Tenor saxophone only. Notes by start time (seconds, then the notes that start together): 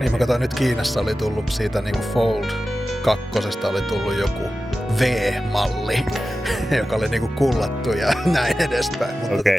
2.43 A#4
2.66 B4
2.89 B4
3.35 A#4
4.26 E4
4.74 F#4
8.02 F#4
8.25 G#4
8.95 E4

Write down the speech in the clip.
Niin, niin. mä katsoin nyt Kiinassa oli tullut siitä niin kuin Fold kakkosesta oli tullut joku V-malli, joka oli niinku kullattu ja näin edespäin. Mutta okay.